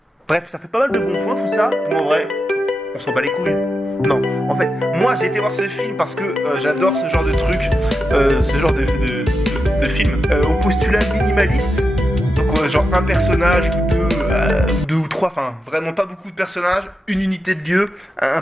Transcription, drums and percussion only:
7.14 kick, closed hi-hat, crash
7.33 kick, closed hi-hat
7.53 closed hi-hat
7.72 kick, closed hi-hat
7.91 snare, closed hi-hat
8.01 cross-stick
8.30 closed hi-hat
8.40 kick
8.50 open hi-hat
8.69 kick, closed hi-hat
8.88 kick, closed hi-hat
9.07 closed hi-hat
9.26 kick, open hi-hat
9.46 snare, closed hi-hat
9.56 cross-stick
9.66 kick, closed hi-hat
9.85 closed hi-hat
10.04 kick, closed hi-hat
10.24 kick, closed hi-hat
10.43 kick, closed hi-hat
10.62 closed hi-hat
10.81 kick, closed hi-hat
11.01 snare, closed hi-hat
11.11 cross-stick
11.40 closed hi-hat
11.49 kick
11.59 open hi-hat
11.78 kick, closed hi-hat
11.98 kick, closed hi-hat
12.17 closed hi-hat
12.36 kick, closed hi-hat
12.56 snare, closed hi-hat
12.65 cross-stick
12.75 kick, cross-stick, closed hi-hat
12.94 closed hi-hat
13.14 kick, closed hi-hat
13.33 kick, closed hi-hat
13.53 kick, closed hi-hat
13.72 closed hi-hat
13.91 kick, closed hi-hat
14.11 snare, closed hi-hat
14.20 cross-stick
14.49 closed hi-hat
14.59 kick
14.69 open hi-hat

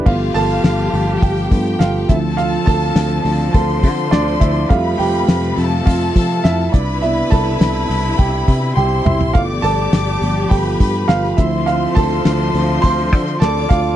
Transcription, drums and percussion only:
0.06 kick, crash
0.35 hi-hat pedal, open hi-hat
0.50 open hi-hat
0.64 snare, hi-hat pedal, open hi-hat
0.79 hi-hat pedal
0.93 hi-hat pedal, open hi-hat
1.22 kick, hi-hat pedal, open hi-hat
1.37 open hi-hat
1.51 kick, hi-hat pedal, open hi-hat
1.66 hi-hat pedal
1.80 snare, hi-hat pedal, open hi-hat
2.09 kick, hi-hat pedal, open hi-hat
2.38 hi-hat pedal, open hi-hat
2.67 kick, hi-hat pedal, open hi-hat
2.82 open hi-hat
2.96 snare, hi-hat pedal, open hi-hat
3.11 hi-hat pedal
3.25 hi-hat pedal, open hi-hat
3.54 kick, hi-hat pedal, open hi-hat
3.69 open hi-hat
3.83 kick, hi-hat pedal, open hi-hat
3.98 hi-hat pedal
4.12 snare, hi-hat pedal, open hi-hat
4.27 snare
4.41 kick, hi-hat pedal, open hi-hat
4.70 kick, hi-hat pedal, open hi-hat
5.00 hi-hat pedal, open hi-hat
5.14 open hi-hat
5.28 snare, hi-hat pedal, open hi-hat
5.43 hi-hat pedal
5.58 hi-hat pedal, open hi-hat
5.87 kick, hi-hat pedal, open hi-hat
6.01 open hi-hat
6.16 kick, hi-hat pedal, open hi-hat
6.31 hi-hat pedal
6.45 snare, hi-hat pedal, open hi-hat
6.59 snare
6.74 kick, hi-hat pedal, open hi-hat
7.03 hi-hat pedal, open hi-hat
7.32 kick, hi-hat pedal, open hi-hat
7.61 snare, hi-hat pedal, open hi-hat
7.90 hi-hat pedal, open hi-hat
8.19 kick, hi-hat pedal, open hi-hat
8.48 kick, hi-hat pedal, open hi-hat
8.77 high tom
9.06 mid tom
9.21 floor tom
9.35 kick, hi-hat pedal, open hi-hat
9.64 hi-hat pedal, open hi-hat
9.93 snare, hi-hat pedal, open hi-hat
10.22 hi-hat pedal, open hi-hat
10.51 kick, hi-hat pedal, open hi-hat
10.66 open hi-hat
10.80 kick, hi-hat pedal, open hi-hat
10.95 hi-hat pedal
11.09 snare, hi-hat pedal, open hi-hat
11.23 snare
11.38 kick, hi-hat pedal, open hi-hat
11.67 hi-hat pedal, open hi-hat
11.96 kick, hi-hat pedal, open hi-hat
12.25 snare, hi-hat pedal, open hi-hat
12.54 hi-hat pedal, open hi-hat
12.84 kick, hi-hat pedal, open hi-hat
12.98 open hi-hat
13.13 kick, hi-hat pedal, open hi-hat
13.27 hi-hat pedal
13.42 snare, hi-hat pedal, open hi-hat
13.56 snare
13.70 kick, hi-hat pedal, open hi-hat

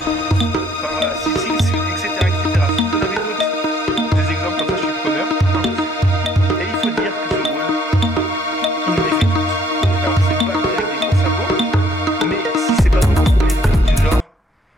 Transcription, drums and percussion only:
0.31 mid tom
0.40 claves
0.55 percussion blips
1.02 claves
1.36 percussion blips
1.59 mid tom, claves
2.21 mid tom, percussion blips, claves
2.55 mid tom
2.78 claves
3.02 percussion blips
3.16 cross-stick
3.40 claves
3.88 percussion blips
3.98 claves
4.12 mid tom
4.59 claves
4.69 percussion blips
5.40 mid tom
5.64 percussion blips, claves
6.02 mid tom
6.26 claves
6.36 mid tom
6.50 percussion blips
6.83 claves
6.98 cross-stick
7.31 percussion blips
7.45 claves
7.93 mid tom
8.02 claves
8.17 percussion blips
8.64 claves
8.98 percussion blips
9.21 mid tom, claves
9.83 mid tom, percussion blips, claves
10.17 mid tom
10.40 claves
10.64 percussion blips
10.78 cross-stick
11.02 claves
11.12 mid tom
11.50 percussion blips
11.59 claves
11.74 cross-stick, mid tom
12.21 cross-stick, claves
12.31 percussion blips
12.78 kick, shaker
12.93 percussion blips
13.02 closed hi-hat, mid tom, shaker
13.16 shaker
13.26 kick, claves, shaker
13.40 percussion blips
13.50 closed hi-hat, shaker
13.64 cross-stick, mid tom, shaker
13.74 kick, percussion blips, shaker
13.88 claves
13.97 closed hi-hat, mid tom, shaker
14.11 shaker

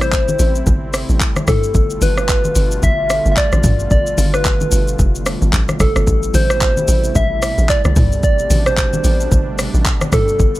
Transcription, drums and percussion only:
0.01 cross-stick, shaker
0.12 kick, clap, shaker
0.28 high conga, shaker
0.39 open hi-hat, shaker
0.55 shaker
0.67 kick, low conga, shaker
0.94 cross-stick, open hi-hat, shaker
1.09 shaker
1.20 kick, clap, shaker
1.36 cross-stick, high conga, shaker
1.47 kick, cross-stick, mid tom, open hi-hat, high conga, low conga, shaker
1.63 shaker
1.75 kick, shaker
1.90 shaker
2.02 open hi-hat, high conga, shaker
2.18 cross-stick, shaker
2.29 kick, clap, shaker
2.45 high conga, shaker
2.55 open hi-hat, shaker
2.71 shaker
2.83 kick, low conga, shaker
3.10 cross-stick, open hi-hat, shaker
3.26 shaker
3.37 kick, clap, shaker
3.52 cross-stick, high conga, shaker
3.64 kick, mid tom, open hi-hat, high conga, low conga, shaker
3.80 shaker
3.91 kick, shaker
4.07 shaker
4.18 open hi-hat, high conga, shaker
4.34 cross-stick, shaker
4.45 kick, clap, shaker
4.61 high conga, shaker
4.72 open hi-hat, shaker
4.88 shaker
4.99 kick, low conga, shaker
5.15 shaker
5.26 cross-stick, open hi-hat, shaker
5.41 high conga, shaker
5.53 kick, clap, shaker
5.69 cross-stick, high conga, shaker
5.80 kick, cross-stick, open hi-hat, high conga, low conga, shaker
5.96 cross-stick, shaker
6.07 kick, shaker
6.23 shaker
6.34 open hi-hat, high conga, shaker
6.50 cross-stick, shaker
6.61 kick, clap, shaker
6.77 high conga, shaker
6.88 open hi-hat, shaker
7.04 shaker
7.15 kick, low conga, shaker
7.42 cross-stick, open hi-hat, shaker
7.58 shaker
7.69 kick, clap, shaker
7.85 cross-stick, high conga, shaker
7.96 kick, mid tom, open hi-hat, high conga, low conga, shaker
8.12 shaker
8.23 kick, shaker
8.39 shaker
8.50 open hi-hat, high conga, shaker
8.66 cross-stick, shaker
8.77 kick, clap, shaker
8.93 high conga, shaker
9.04 open hi-hat, shaker
9.20 shaker
9.32 kick, low conga, shaker
9.59 cross-stick, open hi-hat, shaker
9.74 shaker
9.85 kick, clap, shaker
10.01 cross-stick, high conga, shaker
10.12 kick, cross-stick, mid tom, open hi-hat, high conga, low conga, shaker
10.28 shaker
10.40 kick, shaker
10.55 shaker

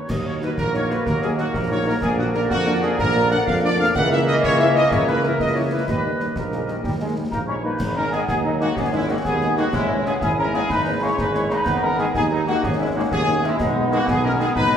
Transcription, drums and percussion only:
0.10 concert bass drum, snare, crash
0.42 snare
0.58 concert bass drum, snare
0.74 snare
0.91 snare
1.07 concert bass drum, snare
1.22 snare
1.38 snare
1.54 concert bass drum, snare
2.02 concert bass drum, snare, crash
2.34 snare
2.50 concert bass drum, snare
2.67 snare
2.83 snare
2.99 concert bass drum, snare
3.15 snare
3.31 snare
3.47 concert bass drum, snare
3.95 concert bass drum, snare, crash
4.27 snare
4.44 concert bass drum, snare
4.60 snare
4.75 snare
4.91 concert bass drum, snare
5.07 snare
5.24 snare
5.40 concert bass drum, snare
5.88 concert bass drum, snare, crash
6.20 snare
6.36 concert bass drum, snare
6.52 snare
6.68 snare
6.84 concert bass drum, snare
7.32 concert bass drum, snare
7.80 concert bass drum, snare, crash
8.12 snare
8.28 concert bass drum, snare
8.61 snare
8.77 concert bass drum, snare
9.25 concert bass drum, snare
9.41 snare
9.57 snare
9.73 concert bass drum, snare, crash
10.06 snare
10.21 concert bass drum, snare
10.54 snare
10.70 concert bass drum, snare
11.18 concert bass drum, snare
11.35 snare
11.50 snare
11.66 concert bass drum, snare, crash
11.98 snare
12.14 concert bass drum, snare
12.47 snare
12.64 concert bass drum, snare
13.12 concert bass drum, snare
13.28 snare
13.44 snare
13.60 concert bass drum, snare, crash
13.92 snare
14.08 concert bass drum, snare
14.40 snare
14.56 concert bass drum, snare

